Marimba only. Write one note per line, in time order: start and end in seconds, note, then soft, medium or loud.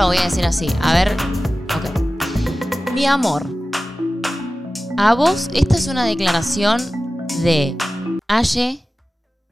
0.18 0.31 C#4 medium
0.32 0.38 B3 medium
0.58 0.68 F#3 medium
0.83 0.93 B3 loud
1.09 1.19 F#3 medium
1.19 1.27 C#4 loud
1.45 1.59 F#4 medium
1.70 1.84 F#3 medium
1.95 2.04 E4 loud
2.21 2.34 C#4 medium
2.36 2.42 B3 medium
2.61 2.71 F#3 medium
2.87 2.96 B3 loud
3.12 3.22 F#3 medium
3.22 3.31 C#4 loud
3.48 3.62 F#4 medium
3.74 3.88 F#3 medium
3.99 4.07 E4 loud
4.24 4.38 C#4 medium
4.39 4.45 B3 medium
4.65 4.75 F#3 medium
4.90 5.00 B3 medium
5.16 5.26 F#3 medium
5.27 5.34 C#4 loud
5.52 5.66 F#4 medium
5.77 5.91 F#3 medium
6.03 6.11 E4 loud
6.28 6.41 C#4 medium
6.43 6.49 B3 medium
6.68 6.78 F#3 medium
6.94 7.03 B3 medium
7.19 7.29 F#3 medium
7.30 7.38 C#4 loud
7.55 7.69 F#4 medium
7.80 7.95 F#3 medium
8.06 8.14 E4 medium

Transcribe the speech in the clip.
lo voy a decir así. A ver, ok. Mi amor, a vos, esta es una declaración de Aye